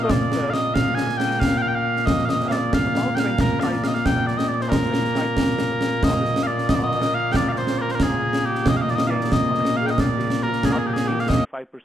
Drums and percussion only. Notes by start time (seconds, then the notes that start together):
0.09 concert bass drum, snare
0.32 snare
0.54 snare
0.76 concert bass drum, snare
0.97 snare
1.09 snare
1.20 snare
1.31 snare
1.42 concert bass drum, snare
1.96 snare
2.07 concert bass drum, snare
2.18 snare
2.29 snare
2.40 snare
2.51 snare
2.73 concert bass drum, snare
2.95 snare
3.17 snare
3.38 concert bass drum, snare
3.61 snare
3.73 snare
3.84 snare
3.95 snare
4.06 concert bass drum, snare
4.28 snare
4.39 snare
4.61 snare
4.72 concert bass drum, snare
4.83 snare
4.94 snare
5.05 snare
5.15 snare
5.37 concert bass drum, snare
5.59 snare
5.81 snare
6.03 concert bass drum, snare
6.25 snare
6.36 snare
6.58 snare
6.69 concert bass drum, snare
6.91 snare
7.02 snare
7.34 concert bass drum, snare
7.56 snare
7.67 snare
7.89 snare
8.00 concert bass drum, snare
8.33 snare
8.55 snare
8.66 concert bass drum, snare
8.88 snare
8.98 snare
9.21 snare
9.32 concert bass drum, snare
9.54 snare
9.65 snare
9.88 snare
9.98 concert bass drum, snare
10.19 snare
10.30 snare
10.53 snare
10.63 concert bass drum, snare
10.96 snare
11.19 snare
11.30 concert bass drum, snare